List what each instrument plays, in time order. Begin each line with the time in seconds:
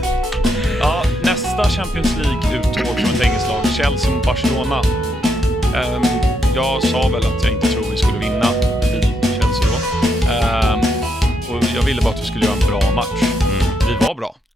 Already playing: fingered electric bass B1
0.03 twelve-string acoustic guitar B3 C#4 F#4 B4, clean electric guitar F#4 B4, closed hi-hat
0.23 clean electric guitar A4, closed hi-hat
0.33 fingered electric bass B1, twelve-string acoustic guitar C#4 F#4 B4, clean electric guitar A4
0.44 fingered electric bass F#1, clean electric guitar B4, snare, closed hi-hat
0.53 twelve-string acoustic guitar C#4 F#4 B4
0.64 fingered electric bass B1, clean electric guitar A4 B4, kick, closed hi-hat
0.83 fingered electric bass B2, clean electric guitar G#4, kick, closed hi-hat
1.03 fingered electric bass B2, twelve-string acoustic guitar B3 C#4 F#4 B4, clean electric guitar B4, kick, closed hi-hat
1.24 twelve-string acoustic guitar B3 C#4 F#4 B4, clean electric guitar B4, snare, closed hi-hat
1.44 fingered electric bass B1, twelve-string acoustic guitar B3 C#4 F#4 B4, clean electric guitar F#4 G#4, closed hi-hat
1.64 fingered electric bass E2, twelve-string acoustic guitar E3 G#3 B3 D#4 G#4, clean electric guitar G#4, kick, closed hi-hat
1.84 closed hi-hat
1.93 fingered electric bass E2, twelve-string acoustic guitar B3 D#4 G#4, clean electric guitar F#4
2.04 fingered electric bass B1, clean electric guitar G#4, snare, closed hi-hat
2.13 twelve-string acoustic guitar B3 D#4 G#4
2.24 fingered electric bass E2, clean electric guitar E4 G#4, kick, closed hi-hat
2.43 twelve-string acoustic guitar B2 D#3 F#3 C#4 D#4 B4, fingered electric bass B2, clean electric guitar D#4, kick, snare, closed hi-hat
2.62 fingered electric bass B1, twelve-string acoustic guitar F#3 C#4 D#4 B4, clean electric guitar F#4, kick, closed hi-hat
2.83 twelve-string acoustic guitar F#3 C#4 D#4 B4, clean electric guitar F#4, snare
3.03 fingered electric bass E1, twelve-string acoustic guitar F#3 C#4 D#4 B4, clean electric guitar B4, snare
3.14 snare
3.23 fingered electric bass F#1, twelve-string acoustic guitar F#3 A3 C#4 F#4 G#4, clean electric guitar F#4 B4, kick, crash
3.43 closed hi-hat
3.53 twelve-string acoustic guitar C#4 F#4 G#4, clean electric guitar A4
3.63 fingered electric bass C#2, clean electric guitar G#4 B4, snare, closed hi-hat
3.83 fingered electric bass F#2, twelve-string acoustic guitar A3 C#4 F#4 G#4, clean electric guitar B4, kick, closed hi-hat
4.03 fingered electric bass E2, clean electric guitar A4 C#5, kick, closed hi-hat
4.22 fingered electric bass D#2, twelve-string acoustic guitar A3 C#4 F#4 G#4, clean electric guitar C#5, kick, closed hi-hat
4.43 fingered electric bass C#2, clean electric guitar A4 C#5, snare, closed hi-hat
4.63 fingered electric bass B1, twelve-string acoustic guitar A3 C#4 F#4 G#4, clean electric guitar A4 B4, closed hi-hat
4.83 fingered electric bass D#2, twelve-string acoustic guitar D#3 F#3 C#4 F#4 A4, clean electric guitar A4, kick, closed hi-hat
5.03 closed hi-hat
5.13 twelve-string acoustic guitar C#4 F#4 A4, clean electric guitar G#4
5.23 fingered electric bass A1, clean electric guitar A4, snare, closed hi-hat
5.43 fingered electric bass D#2, twelve-string acoustic guitar F#3 C#4 F#4 A4, clean electric guitar A4, kick, closed hi-hat
5.62 fingered electric bass C#2, clean electric guitar F#4 G#4, kick, closed hi-hat
5.82 fingered electric bass B1, twelve-string acoustic guitar F#3 C#4 F#4 A4, clean electric guitar A4, closed hi-hat
6.03 fingered electric bass A1, clean electric guitar F#4 A4, snare, closed hi-hat
6.22 fingered electric bass B1, twelve-string acoustic guitar F#3 C#4 F#4 A4, clean electric guitar C#5, kick, closed hi-hat
6.42 fingered electric bass A1, twelve-string acoustic guitar A3 C#4 E4 B4, clean electric guitar G#4 B4, kick, closed hi-hat
6.63 closed hi-hat
6.72 twelve-string acoustic guitar C#4 E4 B4, clean electric guitar A4
6.83 fingered electric bass E2, clean electric guitar A4 B4, snare, closed hi-hat
7.02 fingered electric bass F#2, twelve-string acoustic guitar A3 C#4 E4 B4, clean electric guitar B4, kick, closed hi-hat
7.22 fingered electric bass E2, clean electric guitar A4 C#5, kick, closed hi-hat
7.42 fingered electric bass D#2, twelve-string acoustic guitar A3 C#4 E4 B4, clean electric guitar B4, kick, closed hi-hat
7.62 fingered electric bass C#2, clean electric guitar A4 B4, snare, closed hi-hat
7.82 fingered electric bass B1, twelve-string acoustic guitar A3 C#4 E4 B4, clean electric guitar G#4, closed hi-hat
8.02 fingered electric bass B1, twelve-string acoustic guitar B2 D#3 F#3 B3 D#4 B4, clean electric guitar F#4 B4, kick, closed hi-hat
8.22 clean electric guitar D#5, closed hi-hat
8.32 twelve-string acoustic guitar F#3 B3 D#4 B4, clean electric guitar E4
8.42 fingered electric bass F#1, clean electric guitar F#4, snare, closed hi-hat
8.62 fingered electric bass B1, twelve-string acoustic guitar F#3 B3 D#4 B4, clean electric guitar F#4, kick, closed hi-hat
8.82 fingered electric bass A1, clean electric guitar D#4, kick, snare, closed hi-hat
9.02 fingered electric bass G#1, twelve-string acoustic guitar F#3 B3 D#4 B4, clean electric guitar F#4, kick, closed hi-hat
9.22 fingered electric bass F#1, clean electric guitar F#4, snare, closed hi-hat
9.41 fingered electric bass B1, twelve-string acoustic guitar F#3 B3 D#4 B4, clean electric guitar B4, kick, open hi-hat
9.62 fingered electric bass E2, clean electric guitar B4 C#5, kick, crash
9.82 clean electric guitar B4, hi-hat pedal, open hi-hat
9.92 fingered electric bass E2, clean electric guitar A4
10.02 clean electric guitar A4 B4, snare, hi-hat pedal, open hi-hat
10.22 clean electric guitar G#4 B4, kick, hi-hat pedal, open hi-hat
10.41 fingered electric bass B1, clean electric guitar G#4, kick, hi-hat pedal, open hi-hat
10.62 fingered electric bass C#2, clean electric guitar F#4 B4, kick, hi-hat pedal, open hi-hat
10.82 fingered electric bass D#2, clean electric guitar B4, snare, hi-hat pedal, open hi-hat
11.02 fingered electric bass D#2, clean electric guitar E4 G#4, hi-hat pedal, open hi-hat
11.22 fingered electric bass E1, clean electric guitar G#4, kick, hi-hat pedal, open hi-hat
11.42 hi-hat pedal, open hi-hat
11.52 fingered electric bass E1, clean electric guitar F#4
11.61 clean electric guitar G#4, snare, hi-hat pedal, open hi-hat
11.81 clean electric guitar G#4, kick, hi-hat pedal, open hi-hat
12.01 fingered electric bass G#1, clean electric guitar E4, kick, snare, hi-hat pedal, open hi-hat
12.21 fingered electric bass A1, clean electric guitar G#4, hi-hat pedal, open hi-hat
12.41 fingered electric bass B1, clean electric guitar G#4 A4, snare, hi-hat pedal, open hi-hat
12.61 fingered electric bass G#1, clean electric guitar B4, kick, hi-hat pedal, open hi-hat
12.81 fingered electric bass A1, clean electric guitar B4 C#5, kick, hi-hat pedal, open hi-hat
13.01 clean electric guitar B4, hi-hat pedal, open hi-hat
13.11 fingered electric bass A1, clean electric guitar A4
13.21 clean electric guitar B4, snare, hi-hat pedal, open hi-hat
13.41 clean electric guitar G#4 B4, kick, hi-hat pedal, open hi-hat
13.60 fingered electric bass E1, clean electric guitar A4, kick, snare, hi-hat pedal, open hi-hat
13.80 fingered electric bass F#1, clean electric guitar B4 C#5, kick, hi-hat pedal, open hi-hat
14.00 fingered electric bass G#1, clean electric guitar B4 C#5, snare, hi-hat pedal, open hi-hat